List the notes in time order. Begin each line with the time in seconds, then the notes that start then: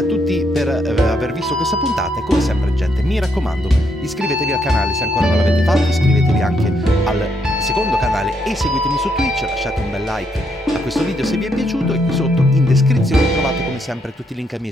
Already playing: E2 D4 E4 G4 A#4 D5
0.56 closed hi-hat
0.97 D2 E4 F#4 A4 C5, kick, closed hi-hat
1.42 B5
1.86 closed hi-hat
2.31 C2, snare, closed hi-hat
3.23 closed hi-hat
3.71 D2, kick, closed hi-hat
4.21 A5
4.69 A5, kick, closed hi-hat
5.20 E2 D5, high tom
5.47 high tom
5.75 F#5, snare
6.01 mid tom
6.29 floor tom
6.58 floor tom
6.83 G1 E4 F4, kick, crash
6.87 A4 B4 E5
7.45 A5, kick, crash
7.75 crash
8.03 kick, crash
8.32 crash
8.61 B5, kick, crash
8.91 crash
9.18 G5, kick, crash
9.48 crash
9.77 kick, crash
10.07 crash
10.35 kick, crash
10.67 snare
10.96 snare
11.23 high tom
11.52 high tom
11.81 mid tom
12.09 mid tom
12.38 mid tom
12.67 mid tom
12.97 floor tom
13.12 G1 F3 E4 F4 A4 B4 E5 G5, kick, crash
13.16 A4 B4, snare